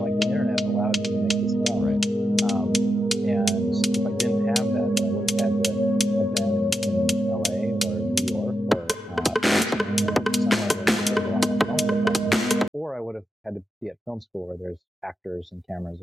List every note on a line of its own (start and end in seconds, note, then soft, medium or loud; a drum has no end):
0.00 8.68 G#3 medium
0.00 8.68 B3 medium
0.00 8.68 A#4 medium
0.00 2.89 D#5 medium
0.22 closed hi-hat medium
0.58 closed hi-hat medium
0.94 closed hi-hat medium
1.05 closed hi-hat soft
1.30 closed hi-hat medium
1.66 closed hi-hat medium
2.03 closed hi-hat medium
2.39 closed hi-hat medium
2.49 closed hi-hat soft
2.75 closed hi-hat medium
2.93 8.67 C#5 medium
3.11 closed hi-hat medium
3.48 closed hi-hat medium
3.84 closed hi-hat medium
3.94 closed hi-hat soft
4.20 closed hi-hat medium
4.56 closed hi-hat medium
4.97 closed hi-hat medium
5.29 closed hi-hat medium
5.39 closed hi-hat soft
5.65 closed hi-hat medium
6.01 closed hi-hat medium
6.37 closed hi-hat medium
6.72 closed hi-hat medium
6.83 closed hi-hat soft
7.09 closed hi-hat medium
7.45 closed hi-hat medium
7.81 closed hi-hat medium
8.17 closed hi-hat medium
8.28 closed hi-hat soft
8.71 12.68 G#3 medium
8.71 12.68 B3 medium
8.71 12.68 A#4 medium
8.71 12.68 D#5 medium
8.71 kick loud
8.71 cross-stick soft
8.90 cross-stick medium
8.90 closed hi-hat medium
9.18 cross-stick soft
9.26 kick medium
9.26 closed hi-hat medium
9.36 cross-stick medium
9.44 snare medium
9.46 snare medium
9.49 snare medium
9.52 snare medium
9.54 snare medium
9.56 snare medium
9.58 snare medium
9.60 cross-stick medium
9.60 snare loud
9.60 closed hi-hat medium
9.72 kick loud
9.80 cross-stick medium
9.98 closed hi-hat medium
10.08 cross-stick soft
10.16 kick loud
10.26 cross-stick medium
10.34 closed hi-hat medium
10.52 cross-stick soft
10.52 snare medium
10.70 kick medium
10.70 cross-stick medium
10.70 closed hi-hat medium
10.88 snare loud
10.99 cross-stick soft
11.07 closed hi-hat medium
11.17 cross-stick medium
11.43 kick medium
11.43 cross-stick medium
11.43 closed hi-hat medium
11.61 kick loud
11.61 cross-stick medium
11.79 closed hi-hat medium
11.89 cross-stick soft
12.07 cross-stick medium
12.15 kick medium
12.15 closed hi-hat medium
12.33 cross-stick soft
12.33 snare loud
12.51 cross-stick medium
12.51 closed hi-hat medium
12.61 kick loud